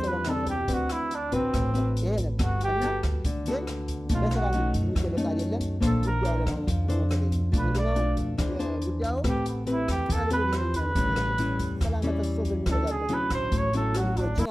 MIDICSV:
0, 0, Header, 1, 5, 480
1, 0, Start_track
1, 0, Tempo, 427960
1, 764, Time_signature, 4, 2, 24, 8
1, 16214, End_track
2, 0, Start_track
2, 0, Title_t, "Flugelhorn"
2, 0, Program_c, 0, 56
2, 80, Note_on_c, 0, 71, 74
2, 329, Note_on_c, 0, 69, 67
2, 346, Note_off_c, 0, 71, 0
2, 546, Note_off_c, 0, 69, 0
2, 554, Note_on_c, 0, 67, 78
2, 821, Note_on_c, 0, 66, 74
2, 837, Note_off_c, 0, 67, 0
2, 1029, Note_on_c, 0, 64, 74
2, 1046, Note_off_c, 0, 66, 0
2, 1286, Note_on_c, 0, 62, 76
2, 1302, Note_off_c, 0, 64, 0
2, 1494, Note_off_c, 0, 62, 0
2, 1501, Note_on_c, 0, 60, 80
2, 2168, Note_off_c, 0, 60, 0
2, 2718, Note_on_c, 0, 66, 71
2, 2926, Note_off_c, 0, 66, 0
2, 2953, Note_on_c, 0, 67, 99
2, 3387, Note_off_c, 0, 67, 0
2, 4641, Note_on_c, 0, 65, 75
2, 4883, Note_on_c, 0, 66, 83
2, 4900, Note_off_c, 0, 65, 0
2, 5345, Note_off_c, 0, 66, 0
2, 6577, Note_on_c, 0, 69, 70
2, 6777, Note_off_c, 0, 69, 0
2, 6805, Note_on_c, 0, 70, 82
2, 7235, Note_off_c, 0, 70, 0
2, 8503, Note_on_c, 0, 71, 72
2, 8701, Note_off_c, 0, 71, 0
2, 8721, Note_on_c, 0, 74, 85
2, 9153, Note_off_c, 0, 74, 0
2, 10420, Note_on_c, 0, 67, 74
2, 10620, Note_off_c, 0, 67, 0
2, 10638, Note_on_c, 0, 59, 46
2, 10817, Note_off_c, 0, 59, 0
2, 10893, Note_on_c, 0, 64, 75
2, 11111, Note_off_c, 0, 64, 0
2, 11115, Note_on_c, 0, 67, 80
2, 11351, Note_on_c, 0, 69, 79
2, 11368, Note_off_c, 0, 67, 0
2, 11577, Note_off_c, 0, 69, 0
2, 11584, Note_on_c, 0, 71, 83
2, 11841, Note_on_c, 0, 72, 74
2, 11857, Note_off_c, 0, 71, 0
2, 12064, Note_off_c, 0, 72, 0
2, 12070, Note_on_c, 0, 71, 96
2, 13214, Note_off_c, 0, 71, 0
2, 14259, Note_on_c, 0, 69, 83
2, 14483, Note_on_c, 0, 68, 85
2, 14500, Note_off_c, 0, 69, 0
2, 14732, Note_on_c, 0, 71, 82
2, 14748, Note_off_c, 0, 68, 0
2, 14949, Note_off_c, 0, 71, 0
2, 14956, Note_on_c, 0, 72, 93
2, 15228, Note_on_c, 0, 73, 95
2, 15245, Note_off_c, 0, 72, 0
2, 15430, Note_off_c, 0, 73, 0
2, 15437, Note_on_c, 0, 69, 75
2, 15667, Note_on_c, 0, 66, 66
2, 15683, Note_off_c, 0, 69, 0
2, 15895, Note_on_c, 0, 62, 78
2, 15911, Note_off_c, 0, 66, 0
2, 16143, Note_on_c, 0, 64, 77
2, 16160, Note_off_c, 0, 62, 0
2, 16214, Note_off_c, 0, 64, 0
2, 16214, End_track
3, 0, Start_track
3, 0, Title_t, "Nylon-string guitar"
3, 0, Program_c, 1, 24
3, 0, Note_on_c, 1, 52, 54
3, 0, Note_on_c, 1, 55, 59
3, 0, Note_on_c, 1, 60, 58
3, 0, Note_on_c, 1, 62, 64
3, 246, Note_off_c, 1, 55, 0
3, 249, Note_off_c, 1, 60, 0
3, 251, Note_off_c, 1, 62, 0
3, 289, Note_on_c, 1, 55, 44
3, 298, Note_on_c, 1, 60, 52
3, 301, Note_on_c, 1, 62, 49
3, 596, Note_off_c, 1, 55, 0
3, 598, Note_off_c, 1, 60, 0
3, 601, Note_off_c, 1, 62, 0
3, 739, Note_off_c, 1, 52, 0
3, 758, Note_on_c, 1, 50, 50
3, 764, Note_on_c, 1, 60, 43
3, 766, Note_on_c, 1, 66, 47
3, 768, Note_on_c, 1, 71, 54
3, 1240, Note_off_c, 1, 60, 0
3, 1242, Note_off_c, 1, 71, 0
3, 1243, Note_off_c, 1, 66, 0
3, 1476, Note_on_c, 1, 60, 55
3, 1486, Note_on_c, 1, 66, 57
3, 1489, Note_on_c, 1, 71, 71
3, 1697, Note_off_c, 1, 50, 0
3, 1711, Note_on_c, 1, 45, 50
3, 1922, Note_off_c, 1, 60, 0
3, 1927, Note_off_c, 1, 66, 0
3, 1928, Note_off_c, 1, 71, 0
3, 1949, Note_on_c, 1, 60, 63
3, 1954, Note_on_c, 1, 66, 59
3, 1962, Note_on_c, 1, 71, 66
3, 2639, Note_off_c, 1, 60, 0
3, 2642, Note_off_c, 1, 66, 0
3, 2644, Note_off_c, 1, 71, 0
3, 2654, Note_off_c, 1, 45, 0
3, 2674, Note_on_c, 1, 59, 48
3, 2680, Note_on_c, 1, 55, 47
3, 2685, Note_on_c, 1, 66, 53
3, 2689, Note_on_c, 1, 69, 51
3, 3121, Note_off_c, 1, 59, 0
3, 3126, Note_off_c, 1, 66, 0
3, 3129, Note_off_c, 1, 69, 0
3, 3168, Note_on_c, 1, 59, 62
3, 3173, Note_on_c, 1, 66, 61
3, 3175, Note_on_c, 1, 69, 64
3, 3620, Note_off_c, 1, 55, 0
3, 3645, Note_off_c, 1, 59, 0
3, 3645, Note_on_c, 1, 50, 56
3, 3646, Note_off_c, 1, 69, 0
3, 3647, Note_off_c, 1, 66, 0
3, 3895, Note_on_c, 1, 59, 58
3, 3901, Note_on_c, 1, 66, 62
3, 3902, Note_on_c, 1, 69, 70
3, 4573, Note_off_c, 1, 59, 0
3, 4574, Note_off_c, 1, 66, 0
3, 4576, Note_off_c, 1, 69, 0
3, 4582, Note_off_c, 1, 50, 0
3, 4595, Note_on_c, 1, 57, 57
3, 4597, Note_on_c, 1, 47, 50
3, 4602, Note_on_c, 1, 61, 46
3, 4603, Note_on_c, 1, 63, 53
3, 5042, Note_off_c, 1, 57, 0
3, 5044, Note_off_c, 1, 61, 0
3, 5047, Note_off_c, 1, 63, 0
3, 5084, Note_on_c, 1, 61, 59
3, 5086, Note_on_c, 1, 57, 55
3, 5095, Note_on_c, 1, 63, 60
3, 5539, Note_off_c, 1, 47, 0
3, 5551, Note_on_c, 1, 54, 54
3, 5767, Note_off_c, 1, 61, 0
3, 5769, Note_off_c, 1, 57, 0
3, 5773, Note_off_c, 1, 63, 0
3, 5794, Note_on_c, 1, 57, 52
3, 5797, Note_on_c, 1, 61, 61
3, 5802, Note_on_c, 1, 63, 62
3, 6484, Note_off_c, 1, 57, 0
3, 6484, Note_off_c, 1, 61, 0
3, 6486, Note_off_c, 1, 63, 0
3, 6496, Note_off_c, 1, 54, 0
3, 6508, Note_on_c, 1, 58, 52
3, 6514, Note_on_c, 1, 62, 50
3, 6520, Note_on_c, 1, 69, 52
3, 6525, Note_on_c, 1, 72, 58
3, 6963, Note_off_c, 1, 62, 0
3, 6966, Note_off_c, 1, 69, 0
3, 6967, Note_off_c, 1, 72, 0
3, 6999, Note_on_c, 1, 62, 55
3, 7004, Note_on_c, 1, 69, 57
3, 7010, Note_on_c, 1, 72, 63
3, 7455, Note_off_c, 1, 58, 0
3, 7479, Note_on_c, 1, 53, 51
3, 7686, Note_off_c, 1, 62, 0
3, 7689, Note_off_c, 1, 69, 0
3, 7690, Note_off_c, 1, 72, 0
3, 7719, Note_on_c, 1, 62, 61
3, 7723, Note_on_c, 1, 69, 62
3, 7729, Note_on_c, 1, 72, 66
3, 8406, Note_off_c, 1, 62, 0
3, 8407, Note_off_c, 1, 69, 0
3, 8410, Note_off_c, 1, 72, 0
3, 8420, Note_off_c, 1, 53, 0
3, 8432, Note_on_c, 1, 47, 44
3, 8433, Note_on_c, 1, 57, 51
3, 8442, Note_on_c, 1, 62, 50
3, 8442, Note_on_c, 1, 65, 52
3, 8749, Note_off_c, 1, 57, 0
3, 8754, Note_off_c, 1, 65, 0
3, 8755, Note_off_c, 1, 62, 0
3, 8913, Note_on_c, 1, 57, 58
3, 8921, Note_on_c, 1, 62, 49
3, 8930, Note_on_c, 1, 65, 64
3, 9377, Note_off_c, 1, 47, 0
3, 9381, Note_off_c, 1, 62, 0
3, 9382, Note_off_c, 1, 57, 0
3, 9390, Note_off_c, 1, 65, 0
3, 9395, Note_on_c, 1, 62, 56
3, 9400, Note_on_c, 1, 52, 54
3, 9404, Note_on_c, 1, 68, 50
3, 9412, Note_on_c, 1, 72, 56
3, 9603, Note_off_c, 1, 62, 0
3, 9609, Note_off_c, 1, 68, 0
3, 9611, Note_off_c, 1, 72, 0
3, 9636, Note_on_c, 1, 62, 60
3, 9641, Note_on_c, 1, 72, 70
3, 9645, Note_on_c, 1, 68, 60
3, 10324, Note_off_c, 1, 62, 0
3, 10326, Note_off_c, 1, 72, 0
3, 10328, Note_off_c, 1, 68, 0
3, 10340, Note_off_c, 1, 52, 0
3, 10359, Note_on_c, 1, 57, 53
3, 10361, Note_on_c, 1, 60, 50
3, 10365, Note_on_c, 1, 67, 51
3, 10369, Note_on_c, 1, 71, 53
3, 10805, Note_off_c, 1, 60, 0
3, 10809, Note_off_c, 1, 71, 0
3, 10810, Note_off_c, 1, 67, 0
3, 10840, Note_on_c, 1, 60, 54
3, 10847, Note_on_c, 1, 67, 59
3, 10848, Note_on_c, 1, 71, 66
3, 11300, Note_off_c, 1, 57, 0
3, 11310, Note_on_c, 1, 52, 53
3, 11527, Note_off_c, 1, 60, 0
3, 11528, Note_off_c, 1, 67, 0
3, 11528, Note_off_c, 1, 71, 0
3, 11558, Note_on_c, 1, 60, 66
3, 11562, Note_on_c, 1, 67, 66
3, 11568, Note_on_c, 1, 71, 63
3, 12246, Note_off_c, 1, 60, 0
3, 12246, Note_off_c, 1, 67, 0
3, 12247, Note_off_c, 1, 71, 0
3, 12255, Note_off_c, 1, 52, 0
3, 12288, Note_on_c, 1, 45, 47
3, 12294, Note_on_c, 1, 55, 49
3, 12294, Note_on_c, 1, 61, 50
3, 12301, Note_on_c, 1, 64, 53
3, 12732, Note_off_c, 1, 55, 0
3, 12732, Note_off_c, 1, 61, 0
3, 12736, Note_off_c, 1, 64, 0
3, 12766, Note_on_c, 1, 55, 53
3, 12773, Note_on_c, 1, 64, 66
3, 12774, Note_on_c, 1, 61, 55
3, 13224, Note_off_c, 1, 45, 0
3, 13245, Note_off_c, 1, 55, 0
3, 13246, Note_off_c, 1, 61, 0
3, 13247, Note_off_c, 1, 64, 0
3, 13249, Note_on_c, 1, 52, 51
3, 13496, Note_on_c, 1, 55, 66
3, 13496, Note_on_c, 1, 61, 64
3, 13504, Note_on_c, 1, 64, 68
3, 14172, Note_off_c, 1, 61, 0
3, 14173, Note_off_c, 1, 55, 0
3, 14177, Note_off_c, 1, 64, 0
3, 14183, Note_off_c, 1, 52, 0
3, 14214, Note_on_c, 1, 50, 47
3, 14217, Note_on_c, 1, 54, 45
3, 14224, Note_on_c, 1, 61, 48
3, 14226, Note_on_c, 1, 64, 55
3, 14522, Note_off_c, 1, 54, 0
3, 14524, Note_off_c, 1, 61, 0
3, 14524, Note_off_c, 1, 64, 0
3, 14684, Note_on_c, 1, 54, 63
3, 14691, Note_on_c, 1, 61, 57
3, 14691, Note_on_c, 1, 64, 60
3, 15146, Note_off_c, 1, 50, 0
3, 15155, Note_on_c, 1, 45, 55
3, 15366, Note_off_c, 1, 54, 0
3, 15369, Note_off_c, 1, 64, 0
3, 15370, Note_off_c, 1, 61, 0
3, 15408, Note_on_c, 1, 54, 67
3, 15415, Note_on_c, 1, 61, 62
3, 15420, Note_on_c, 1, 64, 68
3, 16088, Note_off_c, 1, 54, 0
3, 16092, Note_off_c, 1, 61, 0
3, 16094, Note_off_c, 1, 64, 0
3, 16096, Note_off_c, 1, 45, 0
3, 16126, Note_on_c, 1, 43, 50
3, 16127, Note_on_c, 1, 53, 50
3, 16132, Note_on_c, 1, 59, 51
3, 16137, Note_on_c, 1, 64, 60
3, 16214, Note_off_c, 1, 43, 0
3, 16214, Note_off_c, 1, 53, 0
3, 16214, Note_off_c, 1, 59, 0
3, 16214, Note_off_c, 1, 64, 0
3, 16214, End_track
4, 0, Start_track
4, 0, Title_t, "Upright bass"
4, 0, Program_c, 2, 32
4, 0, Note_on_c, 2, 40, 85
4, 716, Note_off_c, 2, 40, 0
4, 767, Note_on_c, 2, 38, 84
4, 1441, Note_off_c, 2, 38, 0
4, 1486, Note_on_c, 2, 33, 73
4, 1709, Note_off_c, 2, 33, 0
4, 1727, Note_on_c, 2, 33, 88
4, 2641, Note_off_c, 2, 33, 0
4, 2682, Note_on_c, 2, 31, 89
4, 3359, Note_off_c, 2, 31, 0
4, 3401, Note_on_c, 2, 38, 77
4, 3626, Note_off_c, 2, 38, 0
4, 3639, Note_on_c, 2, 38, 85
4, 4558, Note_off_c, 2, 38, 0
4, 4596, Note_on_c, 2, 35, 80
4, 5277, Note_off_c, 2, 35, 0
4, 5316, Note_on_c, 2, 42, 79
4, 5544, Note_off_c, 2, 42, 0
4, 5555, Note_on_c, 2, 42, 82
4, 6477, Note_off_c, 2, 42, 0
4, 6523, Note_on_c, 2, 34, 85
4, 7201, Note_off_c, 2, 34, 0
4, 7247, Note_on_c, 2, 41, 80
4, 7471, Note_off_c, 2, 41, 0
4, 7487, Note_on_c, 2, 41, 88
4, 8403, Note_off_c, 2, 41, 0
4, 8448, Note_on_c, 2, 35, 85
4, 9124, Note_off_c, 2, 35, 0
4, 9164, Note_on_c, 2, 41, 71
4, 9389, Note_off_c, 2, 41, 0
4, 9409, Note_on_c, 2, 40, 87
4, 10324, Note_off_c, 2, 40, 0
4, 10365, Note_on_c, 2, 33, 75
4, 11042, Note_off_c, 2, 33, 0
4, 11086, Note_on_c, 2, 40, 78
4, 11310, Note_off_c, 2, 40, 0
4, 11324, Note_on_c, 2, 40, 87
4, 12241, Note_off_c, 2, 40, 0
4, 12285, Note_on_c, 2, 33, 82
4, 12961, Note_off_c, 2, 33, 0
4, 13001, Note_on_c, 2, 40, 72
4, 13227, Note_off_c, 2, 40, 0
4, 13245, Note_on_c, 2, 40, 89
4, 14161, Note_off_c, 2, 40, 0
4, 14203, Note_on_c, 2, 38, 88
4, 14879, Note_off_c, 2, 38, 0
4, 14922, Note_on_c, 2, 33, 73
4, 15147, Note_off_c, 2, 33, 0
4, 15162, Note_on_c, 2, 33, 81
4, 16079, Note_off_c, 2, 33, 0
4, 16124, Note_on_c, 2, 31, 82
4, 16214, Note_off_c, 2, 31, 0
4, 16214, End_track
5, 0, Start_track
5, 0, Title_t, "Drums"
5, 40, Note_on_c, 9, 42, 37
5, 152, Note_off_c, 9, 42, 0
5, 275, Note_on_c, 9, 37, 54
5, 275, Note_on_c, 9, 42, 41
5, 387, Note_off_c, 9, 37, 0
5, 387, Note_off_c, 9, 42, 0
5, 519, Note_on_c, 9, 36, 23
5, 522, Note_on_c, 9, 42, 37
5, 631, Note_off_c, 9, 36, 0
5, 634, Note_off_c, 9, 42, 0
5, 762, Note_on_c, 9, 36, 58
5, 764, Note_on_c, 9, 42, 51
5, 874, Note_off_c, 9, 36, 0
5, 876, Note_off_c, 9, 42, 0
5, 1003, Note_on_c, 9, 37, 54
5, 1003, Note_on_c, 9, 42, 42
5, 1115, Note_off_c, 9, 37, 0
5, 1115, Note_off_c, 9, 42, 0
5, 1245, Note_on_c, 9, 42, 40
5, 1357, Note_off_c, 9, 42, 0
5, 1481, Note_on_c, 9, 42, 40
5, 1483, Note_on_c, 9, 36, 25
5, 1593, Note_off_c, 9, 42, 0
5, 1595, Note_off_c, 9, 36, 0
5, 1724, Note_on_c, 9, 36, 57
5, 1724, Note_on_c, 9, 37, 60
5, 1724, Note_on_c, 9, 42, 54
5, 1836, Note_off_c, 9, 36, 0
5, 1836, Note_off_c, 9, 37, 0
5, 1836, Note_off_c, 9, 42, 0
5, 1963, Note_on_c, 9, 42, 38
5, 2075, Note_off_c, 9, 42, 0
5, 2206, Note_on_c, 9, 42, 47
5, 2318, Note_off_c, 9, 42, 0
5, 2442, Note_on_c, 9, 36, 25
5, 2442, Note_on_c, 9, 42, 48
5, 2554, Note_off_c, 9, 36, 0
5, 2554, Note_off_c, 9, 42, 0
5, 2683, Note_on_c, 9, 36, 59
5, 2683, Note_on_c, 9, 37, 55
5, 2683, Note_on_c, 9, 42, 61
5, 2795, Note_off_c, 9, 36, 0
5, 2795, Note_off_c, 9, 37, 0
5, 2795, Note_off_c, 9, 42, 0
5, 2923, Note_on_c, 9, 42, 46
5, 3035, Note_off_c, 9, 42, 0
5, 3156, Note_on_c, 9, 42, 41
5, 3268, Note_off_c, 9, 42, 0
5, 3401, Note_on_c, 9, 36, 23
5, 3401, Note_on_c, 9, 37, 57
5, 3401, Note_on_c, 9, 42, 45
5, 3513, Note_off_c, 9, 36, 0
5, 3514, Note_off_c, 9, 37, 0
5, 3514, Note_off_c, 9, 42, 0
5, 3640, Note_on_c, 9, 36, 56
5, 3640, Note_on_c, 9, 42, 54
5, 3752, Note_off_c, 9, 36, 0
5, 3752, Note_off_c, 9, 42, 0
5, 3878, Note_on_c, 9, 42, 42
5, 3990, Note_off_c, 9, 42, 0
5, 4119, Note_on_c, 9, 37, 60
5, 4119, Note_on_c, 9, 42, 42
5, 4231, Note_off_c, 9, 37, 0
5, 4231, Note_off_c, 9, 42, 0
5, 4354, Note_on_c, 9, 42, 45
5, 4357, Note_on_c, 9, 36, 25
5, 4466, Note_off_c, 9, 42, 0
5, 4469, Note_off_c, 9, 36, 0
5, 4591, Note_on_c, 9, 42, 58
5, 4596, Note_on_c, 9, 36, 61
5, 4703, Note_off_c, 9, 42, 0
5, 4708, Note_off_c, 9, 36, 0
5, 4835, Note_on_c, 9, 37, 61
5, 4835, Note_on_c, 9, 42, 39
5, 4947, Note_off_c, 9, 37, 0
5, 4947, Note_off_c, 9, 42, 0
5, 5076, Note_on_c, 9, 42, 36
5, 5188, Note_off_c, 9, 42, 0
5, 5317, Note_on_c, 9, 36, 22
5, 5317, Note_on_c, 9, 42, 42
5, 5429, Note_off_c, 9, 36, 0
5, 5429, Note_off_c, 9, 42, 0
5, 5558, Note_on_c, 9, 36, 50
5, 5562, Note_on_c, 9, 37, 56
5, 5562, Note_on_c, 9, 42, 53
5, 5670, Note_off_c, 9, 36, 0
5, 5675, Note_off_c, 9, 37, 0
5, 5675, Note_off_c, 9, 42, 0
5, 5805, Note_on_c, 9, 42, 37
5, 5917, Note_off_c, 9, 42, 0
5, 6046, Note_on_c, 9, 42, 47
5, 6158, Note_off_c, 9, 42, 0
5, 6282, Note_on_c, 9, 36, 23
5, 6288, Note_on_c, 9, 42, 42
5, 6394, Note_off_c, 9, 36, 0
5, 6400, Note_off_c, 9, 42, 0
5, 6525, Note_on_c, 9, 36, 63
5, 6532, Note_on_c, 9, 37, 54
5, 6532, Note_on_c, 9, 42, 60
5, 6637, Note_off_c, 9, 36, 0
5, 6644, Note_off_c, 9, 37, 0
5, 6644, Note_off_c, 9, 42, 0
5, 6762, Note_on_c, 9, 42, 46
5, 6874, Note_off_c, 9, 42, 0
5, 7008, Note_on_c, 9, 42, 43
5, 7120, Note_off_c, 9, 42, 0
5, 7245, Note_on_c, 9, 36, 25
5, 7253, Note_on_c, 9, 37, 55
5, 7253, Note_on_c, 9, 42, 42
5, 7357, Note_off_c, 9, 36, 0
5, 7365, Note_off_c, 9, 37, 0
5, 7365, Note_off_c, 9, 42, 0
5, 7486, Note_on_c, 9, 36, 57
5, 7492, Note_on_c, 9, 42, 54
5, 7598, Note_off_c, 9, 36, 0
5, 7604, Note_off_c, 9, 42, 0
5, 7735, Note_on_c, 9, 42, 43
5, 7847, Note_off_c, 9, 42, 0
5, 7972, Note_on_c, 9, 37, 58
5, 7972, Note_on_c, 9, 42, 44
5, 8084, Note_off_c, 9, 37, 0
5, 8084, Note_off_c, 9, 42, 0
5, 8206, Note_on_c, 9, 36, 25
5, 8211, Note_on_c, 9, 42, 42
5, 8319, Note_off_c, 9, 36, 0
5, 8324, Note_off_c, 9, 42, 0
5, 8448, Note_on_c, 9, 36, 62
5, 8452, Note_on_c, 9, 42, 58
5, 8560, Note_off_c, 9, 36, 0
5, 8564, Note_off_c, 9, 42, 0
5, 8689, Note_on_c, 9, 37, 59
5, 8689, Note_on_c, 9, 42, 39
5, 8801, Note_off_c, 9, 37, 0
5, 8801, Note_off_c, 9, 42, 0
5, 8928, Note_on_c, 9, 42, 37
5, 9041, Note_off_c, 9, 42, 0
5, 9163, Note_on_c, 9, 42, 39
5, 9164, Note_on_c, 9, 36, 26
5, 9275, Note_off_c, 9, 42, 0
5, 9276, Note_off_c, 9, 36, 0
5, 9405, Note_on_c, 9, 37, 56
5, 9405, Note_on_c, 9, 42, 53
5, 9406, Note_on_c, 9, 36, 59
5, 9517, Note_off_c, 9, 37, 0
5, 9517, Note_off_c, 9, 42, 0
5, 9518, Note_off_c, 9, 36, 0
5, 9646, Note_on_c, 9, 42, 39
5, 9758, Note_off_c, 9, 42, 0
5, 9889, Note_on_c, 9, 42, 44
5, 10001, Note_off_c, 9, 42, 0
5, 10128, Note_on_c, 9, 36, 25
5, 10138, Note_on_c, 9, 42, 40
5, 10241, Note_off_c, 9, 36, 0
5, 10250, Note_off_c, 9, 42, 0
5, 10366, Note_on_c, 9, 36, 61
5, 10367, Note_on_c, 9, 37, 63
5, 10367, Note_on_c, 9, 42, 59
5, 10479, Note_off_c, 9, 36, 0
5, 10479, Note_off_c, 9, 37, 0
5, 10479, Note_off_c, 9, 42, 0
5, 10608, Note_on_c, 9, 42, 44
5, 10720, Note_off_c, 9, 42, 0
5, 10843, Note_on_c, 9, 42, 43
5, 10955, Note_off_c, 9, 42, 0
5, 11084, Note_on_c, 9, 36, 25
5, 11085, Note_on_c, 9, 37, 62
5, 11085, Note_on_c, 9, 42, 49
5, 11196, Note_off_c, 9, 36, 0
5, 11197, Note_off_c, 9, 37, 0
5, 11197, Note_off_c, 9, 42, 0
5, 11324, Note_on_c, 9, 36, 55
5, 11327, Note_on_c, 9, 42, 60
5, 11436, Note_off_c, 9, 36, 0
5, 11439, Note_off_c, 9, 42, 0
5, 11556, Note_on_c, 9, 42, 43
5, 11668, Note_off_c, 9, 42, 0
5, 11806, Note_on_c, 9, 37, 65
5, 11806, Note_on_c, 9, 42, 46
5, 11918, Note_off_c, 9, 37, 0
5, 11918, Note_off_c, 9, 42, 0
5, 12045, Note_on_c, 9, 36, 25
5, 12046, Note_on_c, 9, 42, 44
5, 12157, Note_off_c, 9, 36, 0
5, 12158, Note_off_c, 9, 42, 0
5, 12285, Note_on_c, 9, 36, 59
5, 12287, Note_on_c, 9, 42, 59
5, 12397, Note_off_c, 9, 36, 0
5, 12400, Note_off_c, 9, 42, 0
5, 12518, Note_on_c, 9, 37, 60
5, 12518, Note_on_c, 9, 42, 42
5, 12630, Note_off_c, 9, 37, 0
5, 12630, Note_off_c, 9, 42, 0
5, 12764, Note_on_c, 9, 42, 41
5, 12877, Note_off_c, 9, 42, 0
5, 13002, Note_on_c, 9, 36, 23
5, 13003, Note_on_c, 9, 42, 40
5, 13114, Note_off_c, 9, 36, 0
5, 13116, Note_off_c, 9, 42, 0
5, 13242, Note_on_c, 9, 36, 58
5, 13246, Note_on_c, 9, 37, 56
5, 13246, Note_on_c, 9, 42, 51
5, 13355, Note_off_c, 9, 36, 0
5, 13358, Note_off_c, 9, 37, 0
5, 13358, Note_off_c, 9, 42, 0
5, 13484, Note_on_c, 9, 42, 38
5, 13596, Note_off_c, 9, 42, 0
5, 13721, Note_on_c, 9, 42, 39
5, 13833, Note_off_c, 9, 42, 0
5, 13963, Note_on_c, 9, 36, 25
5, 13963, Note_on_c, 9, 42, 40
5, 14075, Note_off_c, 9, 36, 0
5, 14075, Note_off_c, 9, 42, 0
5, 14200, Note_on_c, 9, 37, 57
5, 14200, Note_on_c, 9, 42, 54
5, 14201, Note_on_c, 9, 36, 56
5, 14312, Note_off_c, 9, 37, 0
5, 14312, Note_off_c, 9, 42, 0
5, 14314, Note_off_c, 9, 36, 0
5, 14437, Note_on_c, 9, 42, 44
5, 14549, Note_off_c, 9, 42, 0
5, 14677, Note_on_c, 9, 42, 40
5, 14790, Note_off_c, 9, 42, 0
5, 14922, Note_on_c, 9, 36, 26
5, 14922, Note_on_c, 9, 37, 60
5, 14922, Note_on_c, 9, 42, 46
5, 15034, Note_off_c, 9, 36, 0
5, 15034, Note_off_c, 9, 37, 0
5, 15034, Note_off_c, 9, 42, 0
5, 15162, Note_on_c, 9, 36, 56
5, 15163, Note_on_c, 9, 42, 52
5, 15274, Note_off_c, 9, 36, 0
5, 15275, Note_off_c, 9, 42, 0
5, 15403, Note_on_c, 9, 42, 39
5, 15515, Note_off_c, 9, 42, 0
5, 15640, Note_on_c, 9, 37, 62
5, 15640, Note_on_c, 9, 42, 48
5, 15752, Note_off_c, 9, 37, 0
5, 15752, Note_off_c, 9, 42, 0
5, 15881, Note_on_c, 9, 36, 25
5, 15890, Note_on_c, 9, 42, 41
5, 15994, Note_off_c, 9, 36, 0
5, 16002, Note_off_c, 9, 42, 0
5, 16121, Note_on_c, 9, 36, 55
5, 16125, Note_on_c, 9, 42, 60
5, 16214, Note_off_c, 9, 36, 0
5, 16214, Note_off_c, 9, 42, 0
5, 16214, End_track
0, 0, End_of_file